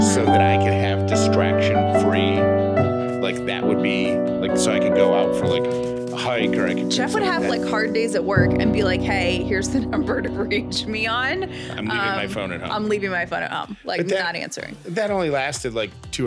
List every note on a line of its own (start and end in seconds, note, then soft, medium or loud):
0.00 0.28 G3 soft
0.00 0.29 A3 soft
0.00 0.29 D4 soft
0.00 0.28 D5 medium
0.00 0.29 F#5 medium
0.00 0.27 G5 medium
0.00 0.27 A5 medium
0.27 1.08 G2 medium
0.27 1.10 G5 medium
1.12 1.91 G3 soft
1.12 1.91 A3 soft
1.12 1.91 D4 soft
1.12 1.53 E5 medium
1.52 1.73 D5 medium
1.75 1.94 F#5 medium
1.94 2.73 G3 soft
1.94 2.73 A3 soft
1.94 2.73 D4 soft
1.94 2.35 E5 medium
2.37 2.77 D5 medium
2.77 3.59 B2 soft
2.77 4.04 E5 medium
3.62 4.45 F#3 soft
3.62 4.45 B3 soft
3.62 4.45 D4 soft
4.05 4.49 D5 medium
4.49 5.38 F#3 soft
4.49 5.38 B3 soft
4.49 5.38 D4 soft
4.49 4.71 C#5 medium
4.72 4.94 D5 medium
4.92 5.16 B4 medium
5.18 5.41 C#5 soft
5.41 6.36 B2 soft
5.41 7.37 B4 soft
6.39 7.33 F#3 soft
6.39 7.33 B3 soft
6.39 7.34 D4 soft
7.37 8.33 F#3 soft
7.37 8.33 B3 soft
7.37 8.33 D4 soft
8.36 11.57 B1 soft
8.36 11.57 F#2 soft
8.36 11.57 F#3 soft
8.36 11.57 B3 soft
8.36 11.57 D4 soft
8.36 11.59 F#4 soft